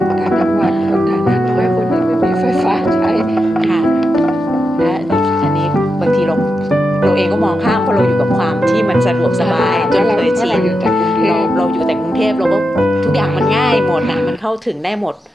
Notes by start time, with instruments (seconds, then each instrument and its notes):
Already playing: upright piano G2 E3
0.00 upright piano G3, grand piano F#4
0.31 upright piano B3, grand piano E4
0.63 upright piano G3
0.95 upright piano E3, grand piano G4
1.26 upright piano B2, grand piano F#4
1.58 upright piano F#3
1.90 upright piano D4, grand piano E4
2.22 upright piano F#3, grand piano F#4
2.54 upright piano D4
2.86 upright piano F#3, grand piano E4
3.18 upright piano A2
3.50 upright piano E3
3.82 upright piano C4, grand piano E4
4.14 upright piano E3, grand piano D4
4.47 upright piano C4
4.78 upright piano E3, grand piano B4
5.10 upright piano G2, grand piano A4
5.42 upright piano D3
5.74 upright piano G3, grand piano G4
6.06 upright piano B3, grand piano B4
6.38 upright piano G3
6.71 upright piano D3, grand piano D5
7.02 upright piano G2, grand piano B4
7.35 upright piano E3
7.66 upright piano G3, grand piano A4
7.98 upright piano B2, grand piano B4
8.30 upright piano G3
8.62 upright piano E3, grand piano C5
8.94 upright piano B2, grand piano B4
9.26 upright piano F#3
9.58 upright piano B3, grand piano A4
9.90 upright piano D4, grand piano B4
10.21 upright piano B3
10.54 upright piano F#3
10.84 upright piano A2, grand piano A4
11.16 upright piano E3
11.48 upright piano C4
11.79 upright piano E4
12.11 upright piano C4
12.44 upright piano E3, grand piano C5
12.75 upright piano G2, grand piano B4
13.07 upright piano D3
13.39 upright piano B3, grand piano A4
13.72 upright piano D4, grand piano B4
14.03 upright piano B3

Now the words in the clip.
ต่างจังหวัดนะคะคนฐานะน้อยคนที่ไม่มีไฟฟ้าใช้ค่ะนะอันนี้อันนี้บางทีเราเราเองก็มองข้ามเพราะเราอยู่กับความที่มันสะดวกสบายอ่าจนเพราะเราเคยเพราะชิเรานอยู่แต่กรุงเทพเราเราอยู่แต่กรุงเทพเราก็ทุกอย่างค่ะมันง่ายหมดนะค่ะมันเข้าถึงได้หมด